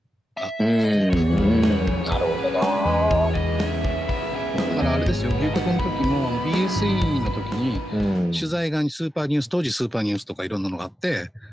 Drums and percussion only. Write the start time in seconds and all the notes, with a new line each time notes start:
1.13 kick, open hi-hat
1.38 kick
1.63 snare, open hi-hat
1.87 kick
2.12 kick, open hi-hat
2.62 snare, open hi-hat
3.11 kick, open hi-hat
3.35 kick
3.59 snare, open hi-hat
3.85 kick
4.09 kick, open hi-hat
4.58 snare, open hi-hat
5.06 kick, open hi-hat
5.31 kick
5.55 snare, open hi-hat
5.80 kick
6.04 kick, open hi-hat
6.53 snare, open hi-hat
7.01 kick, open hi-hat
7.26 kick
7.51 snare, open hi-hat
7.75 kick
8.00 kick, snare
8.14 snare
8.39 snare
8.50 snare
8.75 snare
8.87 snare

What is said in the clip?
うん。うん。なるほどな だからあれですよ、牛角の時も、あの BSE の時に、う ん。取材側にスーパーニュース、当時スーパーニュースとかいろんなのがあって、